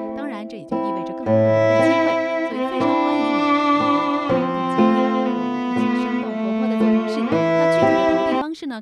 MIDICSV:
0, 0, Header, 1, 3, 480
1, 0, Start_track
1, 0, Key_signature, 0, "minor"
1, 0, Tempo, 1109057
1, 546, Time_signature, 3, 2, 24, 8
1, 546, Tempo, 1029160
1, 1026, Tempo, 990099
1, 2466, Tempo, 1016949
1, 3955, End_track
2, 0, Start_track
2, 0, Title_t, "Cello"
2, 0, Program_c, 0, 42
2, 0, Note_on_c, 0, 57, 37
2, 65, Note_off_c, 0, 57, 0
2, 548, Note_on_c, 0, 64, 65
2, 1131, Note_off_c, 0, 64, 0
2, 1151, Note_on_c, 0, 60, 56
2, 1276, Note_on_c, 0, 62, 67
2, 1283, Note_off_c, 0, 60, 0
2, 2000, Note_on_c, 0, 60, 56
2, 2008, Note_off_c, 0, 62, 0
2, 2032, Note_on_c, 0, 59, 49
2, 2039, Note_off_c, 0, 60, 0
2, 2057, Note_on_c, 0, 60, 64
2, 2065, Note_off_c, 0, 59, 0
2, 2465, Note_on_c, 0, 59, 60
2, 2472, Note_off_c, 0, 60, 0
2, 2939, Note_off_c, 0, 59, 0
2, 2943, Note_on_c, 0, 57, 65
2, 3437, Note_on_c, 0, 64, 67
2, 3444, Note_off_c, 0, 57, 0
2, 3906, Note_on_c, 0, 60, 62
2, 3913, Note_off_c, 0, 64, 0
2, 3955, Note_off_c, 0, 60, 0
2, 3955, End_track
3, 0, Start_track
3, 0, Title_t, "Nylon-string guitar"
3, 0, Program_c, 1, 24
3, 0, Note_on_c, 1, 60, 26
3, 0, Note_on_c, 1, 64, 29
3, 290, Note_off_c, 1, 60, 0
3, 291, Note_off_c, 1, 64, 0
3, 309, Note_on_c, 1, 60, 27
3, 311, Note_on_c, 1, 64, 30
3, 529, Note_off_c, 1, 60, 0
3, 530, Note_off_c, 1, 64, 0
3, 546, Note_on_c, 1, 45, 44
3, 781, Note_off_c, 1, 45, 0
3, 793, Note_on_c, 1, 60, 38
3, 796, Note_on_c, 1, 64, 40
3, 1256, Note_off_c, 1, 60, 0
3, 1257, Note_off_c, 1, 64, 0
3, 1273, Note_on_c, 1, 60, 34
3, 1276, Note_on_c, 1, 64, 38
3, 1739, Note_off_c, 1, 60, 0
3, 1741, Note_off_c, 1, 64, 0
3, 1757, Note_on_c, 1, 60, 39
3, 1761, Note_on_c, 1, 64, 41
3, 1977, Note_off_c, 1, 60, 0
3, 1978, Note_off_c, 1, 64, 0
3, 1997, Note_on_c, 1, 53, 53
3, 2224, Note_off_c, 1, 53, 0
3, 2232, Note_on_c, 1, 57, 42
3, 2234, Note_on_c, 1, 65, 45
3, 2682, Note_off_c, 1, 57, 0
3, 2683, Note_off_c, 1, 65, 0
3, 2702, Note_on_c, 1, 57, 39
3, 2705, Note_on_c, 1, 65, 43
3, 3170, Note_off_c, 1, 57, 0
3, 3172, Note_off_c, 1, 65, 0
3, 3193, Note_on_c, 1, 57, 45
3, 3196, Note_on_c, 1, 65, 46
3, 3420, Note_off_c, 1, 57, 0
3, 3422, Note_off_c, 1, 65, 0
3, 3437, Note_on_c, 1, 52, 55
3, 3667, Note_off_c, 1, 52, 0
3, 3673, Note_on_c, 1, 60, 40
3, 3677, Note_on_c, 1, 67, 48
3, 3955, Note_off_c, 1, 60, 0
3, 3955, Note_off_c, 1, 67, 0
3, 3955, End_track
0, 0, End_of_file